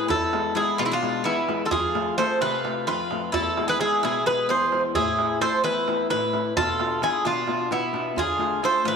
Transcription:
0.08 nylon-string guitar E2, bouzouki E4 A4, darbuka dum
0.33 nylon-string guitar G#3 B3 E4, darbuka tek
0.45 darbuka tek
0.55 nylon-string guitar G#3 B3 E4, bouzouki E4 G#4, darbuka tek
0.78 nylon-string guitar B2, bouzouki B3 F4, darbuka tek
0.85 bouzouki C4 E4
0.92 bouzouki D4 F4
1.02 nylon-string guitar G#3 B3 E4, darbuka tek
1.14 darbuka tek
1.24 nylon-string guitar E2, bouzouki B3 E4, darbuka tek
1.37 darbuka tek
1.48 nylon-string guitar G#3 B3 E4, darbuka tek
1.65 bouzouki F4 A4
1.71 nylon-string guitar F2, bouzouki F4 G#4, darbuka dum
1.94 nylon-string guitar A3 C4 F4, darbuka tek
2.07 darbuka tek
2.18 nylon-string guitar A3 C4 F4, bouzouki A4 C5, darbuka tek
2.41 nylon-string guitar C3, bouzouki F4 B4, darbuka tek
2.64 nylon-string guitar A3 C4 F4, darbuka tek
2.76 darbuka tek
2.87 nylon-string guitar F2, bouzouki F4 B4, darbuka tek
2.99 darbuka tek
3.11 nylon-string guitar A3 C4 F4, darbuka tek
3.32 nylon-string guitar E2, bouzouki E4 A4, darbuka dum
3.57 nylon-string guitar G#3 B3 E4, darbuka tek
3.68 bouzouki G#4 B4
3.79 nylon-string guitar G#3 B3 E4, bouzouki E4 G#4, darbuka tek
4.03 nylon-string guitar B2, bouzouki E4 G#4, darbuka tek
4.26 nylon-string guitar G#3 B3 E4, bouzouki G#4 B4, darbuka tek
4.38 darbuka tek
4.49 nylon-string guitar E2, bouzouki G#4 C5, darbuka tek
4.61 darbuka tek
4.72 nylon-string guitar G#3 B3 E4, darbuka tek
4.95 nylon-string guitar A2, bouzouki E4 G#4, darbuka dum
5.19 nylon-string guitar A3 C4 E4, darbuka tek
5.30 darbuka tek
5.40 nylon-string guitar A3 C4 E4, bouzouki A4 C5, darbuka tek
5.64 nylon-string guitar E2, bouzouki E4 B4, darbuka tek
5.87 nylon-string guitar A3 C4 E4, darbuka tek
5.99 darbuka tek
6.10 nylon-string guitar A2, bouzouki E4 B4, darbuka tek
6.21 darbuka tek
6.33 nylon-string guitar A3 C4 E4, darbuka tek
6.57 bouzouki F4 A4, darbuka dum
6.79 nylon-string guitar B3 D4 F4, darbuka tek
6.91 darbuka tek
7.02 nylon-string guitar B3 D4 F4, bouzouki E4 G#4, darbuka tek
7.25 nylon-string guitar B2, bouzouki D4 F4, darbuka tek
7.47 nylon-string guitar B3 D4 F4, darbuka tek
7.59 darbuka tek
7.71 nylon-string guitar B2, bouzouki B3 E4, darbuka tek
7.83 darbuka tek
7.93 nylon-string guitar B3 D4 F4, darbuka tek
8.16 nylon-string guitar D3, bouzouki F4 G#4, darbuka dum
8.39 nylon-string guitar A3 D4 F4, darbuka tek
8.52 darbuka tek
8.62 nylon-string guitar A3 D4 F4, bouzouki A4 C5, darbuka tek
8.85 nylon-string guitar A2, bouzouki F4 B4, darbuka tek

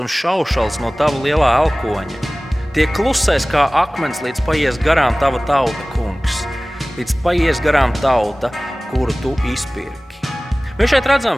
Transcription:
0.50 clean electric guitar D#3 F#3 A#3 F4, kick, closed hi-hat
0.79 closed hi-hat
1.07 snare, closed hi-hat
1.36 clean electric guitar F#3 A#3 F4, kick, closed hi-hat
1.65 clean electric guitar D#3 F#3 A#3 F4, kick, closed hi-hat
1.94 closed hi-hat
2.08 snare, closed hi-hat
2.22 clean electric guitar D#3 F#3 A#3 F4, snare, closed hi-hat
2.52 kick, closed hi-hat
2.78 clean electric guitar G#2 F#3 C4, kick, closed hi-hat
2.83 clean electric guitar D#4
3.09 closed hi-hat
3.23 kick
3.38 snare, closed hi-hat
3.67 closed hi-hat
3.94 clean electric guitar G#2 F#3 C4 D#4, closed hi-hat
4.10 closed hi-hat
4.24 closed hi-hat
4.38 kick, snare
4.52 snare, closed hi-hat
4.80 clean electric guitar D#3 F#3 A#3 F4, kick, closed hi-hat
5.09 clean electric guitar D#3 F#3 A#3 F4, kick, closed hi-hat
5.39 closed hi-hat
5.66 clean electric guitar D#3 F#3 A#3 F4, snare, closed hi-hat
5.95 kick, closed hi-hat
6.24 clean electric guitar D#3 F#3 A#3 F4, kick, closed hi-hat
6.38 closed hi-hat
6.52 clean electric guitar F#3 A#3 F4, closed hi-hat
6.80 snare, closed hi-hat
7.09 kick, closed hi-hat
7.36 clean electric guitar G#2 F#3 C4, kick, closed hi-hat
7.41 clean electric guitar D#4
7.67 closed hi-hat
7.81 kick
7.95 snare, closed hi-hat
8.24 closed hi-hat
8.51 clean electric guitar G#2 F#3 C4 D#4, closed hi-hat
8.81 closed hi-hat
8.95 kick, closed hi-hat
9.09 snare, closed hi-hat
9.38 clean electric guitar E3 B3 C#4 G#4, kick, closed hi-hat
9.66 closed hi-hat
9.95 closed hi-hat
10.23 clean electric guitar E3 B3 C#4 G#4, snare, closed hi-hat
10.52 kick, closed hi-hat
10.81 clean electric guitar E3 B3 C#4 G#4, kick, closed hi-hat
10.96 closed hi-hat
11.08 clean electric guitar B3 C#4 G#4, closed hi-hat

